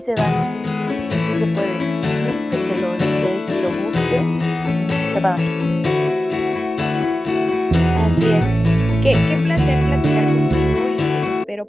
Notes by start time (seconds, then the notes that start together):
0.17 E2 B2 D#3 G#3 B3 G#4
0.41 D#3 B3 G#4
0.64 D#3 G#3 B3 G#4
0.87 C#4 E4
0.91 A3
1.10 A2 E3 A3 C#4 E4
1.33 A3 C#4 E4
1.54 E3 A3 C#4
1.59 E4
1.80 A3 C#4 E4
2.03 D3 F#3 A3 D4 E4
2.28 D4 E4
2.32 A3
2.52 F#3 A3 D4 E4
2.75 A3 D4 E4
2.99 D3 F#3 A3 D4 E4
3.23 A3 D4 E4
3.47 F#3 A3 D4 E4
3.70 A3 D4 E4
3.93 E2 B2 E3 B3 D#4 G#4
4.17 E3 B3 D#4 G#4
4.40 E3 B3 D#4 G#4
4.64 A3 C#4 A4
4.89 A2 E3 A3 C#4 A4
5.13 A3 C#4 A4
5.37 E3 A3 C#4 A4
5.60 A3 C#4 A4
5.84 D3 A3 E4 F#4
6.07 A3 E4 F#4
6.30 D3 A3 E4 F#4
6.53 A3 E4 F#4
6.78 D3 A3 E4 F#4
7.00 A3 E4 F#4
7.25 D3 A3 E4 F#4
7.49 E4 F#4
7.53 A3
7.71 E2 B2 E3 B3 G#4
7.75 D#4
7.97 E3 B3 D#4 G#4
8.17 E2 B2 E3
8.21 B3 D#4 G#4
8.41 A1 C#4 A4
8.45 A3
8.65 E3 A3 C#4 A4
8.89 A3 C#4 A4
9.13 A2 E3 A3 C#4 A4
9.35 A3 C#4 A4
9.57 D2 D3 A3 E4 F#4
9.81 E4 F#4
9.85 A3
10.04 D3 A3 E4 F#4
10.28 A3 E4 F#4
10.50 D2 D3 A3 E4 F#4
10.74 A3 E4 F#4
10.98 D3 A3 E4 F#4
11.22 A3 E4 F#4